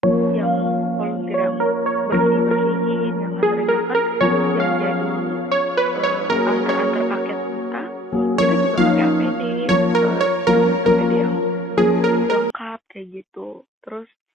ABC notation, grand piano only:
X:1
M:4/4
L:1/16
Q:1/4=115
K:Bbm
V:1 name="Grand piano"
[F,B,DB]16 | [F,B,DB]16 | [F,_CDA]16 | [G,B,DA]12- [G,B,DA]2 [G,B,DA]2 |
[F,B,DB]2 z [F,B,DE]4 z3 [F,B,DB]3 z3 | [F,B,DF]2 z [F,B,DB]4 z3 [F,B,DB]3 z3 |]